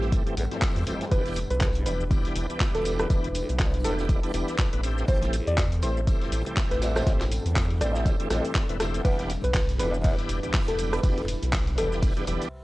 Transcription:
Already playing: A1 E3 G3 A3 C4 G4 A4 F#5
0.01 snare
0.12 kick, closed hi-hat, tambourine
0.27 E3 A3 C4 G4, closed hi-hat
0.37 A1, open hi-hat, tambourine
0.51 E3 A3 C4 G4, snare, closed hi-hat
0.62 kick, snare, clap, closed hi-hat, tambourine
0.76 E2, closed hi-hat
0.87 E3 A3 C4 G4, open hi-hat, tambourine
1.01 snare, closed hi-hat
1.11 E1 E3 B3 D4 E4 G4 B4, kick, closed hi-hat, tambourine, shaker
1.26 snare, closed hi-hat
1.36 open hi-hat, tambourine, shaker
1.51 B1 B4, closed hi-hat, shaker
1.61 kick, snare, clap, closed hi-hat, tambourine, shaker
1.75 closed hi-hat
1.86 E1 E3 B3 D4 G4 B4, open hi-hat, tambourine, shaker
2.01 shaker
2.11 E3 B3 D4 G4, kick, closed hi-hat, tambourine, shaker
2.25 snare, open hi-hat
2.36 E1, open hi-hat, tambourine, shaker
2.50 E3 B3 D4 G4, closed hi-hat, shaker
2.60 kick, snare, clap, closed hi-hat, tambourine, shaker
2.75 E1 A4, snare, closed hi-hat
2.85 open hi-hat, tambourine, shaker
2.99 B4, cross-stick, closed hi-hat, shaker
3.10 E1 E3 B3 D4 G4, kick, closed hi-hat, tambourine, shaker
3.24 closed hi-hat
3.34 open hi-hat, tambourine, shaker
3.49 B1, closed hi-hat, shaker
3.59 kick, snare, clap, closed hi-hat, tambourine, shaker
3.74 open hi-hat
3.84 E1 E3 B3 D4 G4 A4, open hi-hat, tambourine, shaker
3.99 snare, shaker
4.09 kick, closed hi-hat, tambourine, shaker
4.23 E3 B3 D4 G4, closed hi-hat
4.34 E1 E3 B3 D4 G4, open hi-hat, tambourine, shaker
4.48 snare, closed hi-hat, shaker
4.58 E3 B3 D4 G4, kick, snare, clap, closed hi-hat, tambourine, shaker
4.73 A1 E3 B3 D4 B4, closed hi-hat
4.83 E3 G3 A3 C4 G4 A4, open hi-hat, tambourine, shaker
4.97 snare, shaker
5.08 A1 E3 A3 C4 G4 C5, kick, closed hi-hat, tambourine, shaker
5.22 snare, closed hi-hat
5.33 open hi-hat, tambourine, shaker
5.47 E2 D5, closed hi-hat, shaker
5.57 kick, snare, clap, closed hi-hat, tambourine, shaker
5.72 closed hi-hat
5.82 A1 E3 A3 C4 G4 C5, open hi-hat, tambourine, shaker
5.97 shaker
6.07 E3 A3 C4 G4, kick, closed hi-hat, tambourine, shaker
6.22 snare, open hi-hat
6.32 A1, open hi-hat, tambourine, shaker
6.46 E3 A3 C4 G4, closed hi-hat, shaker
6.57 kick, snare, clap, closed hi-hat, tambourine, shaker
6.71 A1 B4, snare, closed hi-hat
6.82 D4, snare, open hi-hat, tambourine, shaker
6.96 C5, cross-stick, snare, tambourine, shaker
7.06 A1 E3 A3 C4 G4, kick, snare, closed hi-hat, tambourine, shaker
7.20 snare, clap, closed hi-hat, tambourine
7.31 open hi-hat, tambourine, shaker
7.46 E2, closed hi-hat, shaker
7.56 kick, snare, clap, closed hi-hat, tambourine, shaker
7.70 open hi-hat
7.81 A1 E3 A3 C4 G4 D5, cross-stick, open hi-hat, tambourine, shaker
7.95 snare, shaker
8.06 kick, closed hi-hat, tambourine, shaker
8.20 E3 A3 C4 G4, closed hi-hat
8.30 A1 E3 A3 C4 G4, cross-stick, snare, open hi-hat, tambourine, shaker
8.45 closed hi-hat, shaker
8.54 E3 A3 C4 G4, kick, snare, clap, closed hi-hat, tambourine, shaker
8.69 E1 E3 A3 C4 B4, closed hi-hat
8.80 E3 A3 C4 G4, cross-stick, snare, open hi-hat, tambourine, shaker
8.94 snare, closed hi-hat, shaker
9.05 E1 E3 B3 D4 E4 G4 B4, kick, closed hi-hat, ride, tambourine, shaker
9.19 snare, closed hi-hat
9.30 open hi-hat, tambourine, shaker
9.44 B1 B4, closed hi-hat, shaker
9.54 kick, snare, clap, closed hi-hat, ride, tambourine, shaker
9.69 closed hi-hat
9.79 E1 E3 B3 D4 G4 B4, open hi-hat, tambourine, shaker
9.94 shaker
10.04 E3 B3 D4 G4, kick, closed hi-hat, ride, tambourine, shaker
10.18 snare, open hi-hat
10.29 E1, open hi-hat, tambourine, shaker
10.43 E3 B3 D4 G4, closed hi-hat, shaker
10.53 kick, snare, clap, closed hi-hat, ride, tambourine, shaker
10.68 E1 A4, snare, closed hi-hat
10.79 open hi-hat, tambourine, shaker
10.93 B4, cross-stick, closed hi-hat, shaker
11.03 E1 E3 B3 D4 G4, kick, closed hi-hat, ride, tambourine, shaker
11.18 closed hi-hat
11.28 open hi-hat, tambourine, shaker
11.42 B1, closed hi-hat, shaker
11.53 kick, snare, clap, closed hi-hat, ride, tambourine, shaker
11.67 open hi-hat
11.78 E1 E3 B3 D4 G4 A4, open hi-hat, tambourine, shaker
11.92 snare, shaker
12.02 kick, closed hi-hat, ride, tambourine, shaker
12.17 E3 B3 D4 G4, closed hi-hat
12.27 E1 E3 B3 D4 G4, open hi-hat, tambourine, shaker
12.41 snare, closed hi-hat, shaker

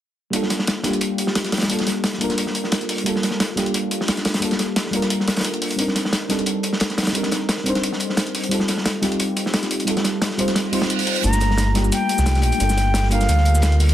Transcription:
0.30 G3 A#3 D4, closed hi-hat
0.34 F4 A4
0.43 snare
0.50 snare, closed hi-hat
0.59 snare
0.67 snare, closed hi-hat
0.83 G3 A#3 D4 F4 G4, snare, closed hi-hat
0.93 closed hi-hat
1.01 closed hi-hat
1.18 closed hi-hat
1.27 snare
1.35 snare, closed hi-hat
1.45 snare, closed hi-hat
1.52 snare, closed hi-hat
1.57 snare, closed hi-hat
1.62 snare, closed hi-hat
1.67 G3 A#3 D4, closed hi-hat
1.71 F4 A4
1.79 snare, closed hi-hat
1.87 snare, closed hi-hat
2.04 snare, closed hi-hat
2.13 snare
2.18 G3 A#3 D4, closed hi-hat
2.22 F4 A#4
2.30 snare, closed hi-hat
2.38 closed hi-hat
2.47 snare
2.55 closed hi-hat
2.64 snare
2.72 snare, closed hi-hat
2.81 closed hi-hat
2.89 closed hi-hat, open hi-hat
2.98 closed hi-hat
3.03 G3 A#3 D4, closed hi-hat
3.08 F4 A4
3.16 snare
3.23 snare, closed hi-hat
3.31 snare
3.40 snare, closed hi-hat
3.56 G3 A#3 D4 F4 G4, snare, closed hi-hat
3.66 closed hi-hat
3.74 closed hi-hat
3.91 closed hi-hat
4.01 snare
4.08 snare, closed hi-hat
4.17 snare, closed hi-hat
4.25 snare, closed hi-hat
4.34 snare, closed hi-hat
4.39 G3 A#3 D4, closed hi-hat
4.44 F4 A4
4.51 snare, closed hi-hat
4.59 snare, closed hi-hat
4.76 snare, closed hi-hat
4.86 snare
4.91 G3 A#3 D4, closed hi-hat
4.95 F4 A#4
5.02 snare, closed hi-hat
5.10 closed hi-hat
5.20 snare
5.28 snare, closed hi-hat
5.36 snare, closed hi-hat
5.40 snare, closed hi-hat
5.44 snare, closed hi-hat
5.54 closed hi-hat
5.62 closed hi-hat, open hi-hat
5.70 closed hi-hat
5.76 G3 C4 D4, closed hi-hat
5.80 D#4 A#4
5.88 snare
5.95 snare, closed hi-hat
6.05 snare
6.13 snare, closed hi-hat
6.29 G3 C4 D4 D#4 A4, snare, closed hi-hat
6.39 closed hi-hat
6.46 closed hi-hat
6.63 closed hi-hat
6.73 snare
6.80 snare, closed hi-hat
6.90 snare, closed hi-hat
6.98 snare, closed hi-hat
7.03 snare, closed hi-hat
7.07 snare, closed hi-hat
7.12 G3 C4 D4, closed hi-hat
7.16 D#4 A#4
7.23 snare, closed hi-hat
7.31 snare, closed hi-hat
7.49 snare, closed hi-hat
7.57 snare
7.64 G3 C4 D4, closed hi-hat
7.68 D#4 C5
7.75 snare, closed hi-hat
7.83 closed hi-hat
7.93 snare
8.00 closed hi-hat
8.10 snare
8.17 snare, closed hi-hat
8.27 closed hi-hat
8.35 closed hi-hat, open hi-hat
8.43 closed hi-hat
8.49 G3 C4 D#4, closed hi-hat
8.53 F4 A4
8.60 snare
8.68 snare, closed hi-hat
8.77 snare
8.86 snare, closed hi-hat
9.02 G3 C4 D#4 F4 G4, snare, closed hi-hat
9.12 closed hi-hat
9.20 closed hi-hat
9.36 closed hi-hat
9.46 snare
9.54 snare, closed hi-hat
9.63 snare, closed hi-hat
9.71 closed hi-hat
9.79 closed hi-hat
9.85 G3 C4 D#4, closed hi-hat
9.89 F4 A4
9.97 snare, closed hi-hat
10.04 snare, closed hi-hat
10.22 snare, closed hi-hat
10.31 snare
10.38 G3 C4 D#4 F4 C5, closed hi-hat
10.48 snare, closed hi-hat
10.55 snare, closed hi-hat, reverse cymbal
10.72 G3 C4 D#4 F4 C5, closed hi-hat, open hi-hat
10.82 snare, closed hi-hat
10.90 closed hi-hat
10.99 closed hi-hat, open hi-hat
11.07 closed hi-hat, open hi-hat
11.16 closed hi-hat
11.22 G1 G3 A#3 D4 A#5, closed hi-hat, riser, shaker
11.26 A3 F4
11.33 snare, closed hi-hat, shaker
11.40 snare, closed hi-hat, shaker
11.51 snare
11.58 snare, closed hi-hat, shaker
11.74 G3 A#3 D4 F4 G4, snare, closed hi-hat
11.84 shaker
11.92 G5, closed hi-hat, shaker
12.09 closed hi-hat
12.18 C2, snare, shaker
12.26 snare, closed hi-hat, shaker
12.35 snare, closed hi-hat
12.42 A#1, closed hi-hat
12.43 G5, closed hi-hat
12.52 closed hi-hat
12.58 G1 G3 A#3 D4, closed hi-hat, shaker
12.62 F4 A4
12.70 snare, closed hi-hat, shaker
12.77 snare, closed hi-hat, shaker
12.94 snare, closed hi-hat, shaker
13.03 snare
13.09 G3 A#3 D4 F5, closed hi-hat
13.13 F4 A#4
13.21 snare, closed hi-hat, shaker
13.28 D2, closed hi-hat, shaker
13.38 snare
13.45 closed hi-hat
13.54 snare, shaker
13.62 snare, closed hi-hat, shaker
13.72 closed hi-hat
13.80 closed hi-hat, open hi-hat, shaker
13.89 closed hi-hat

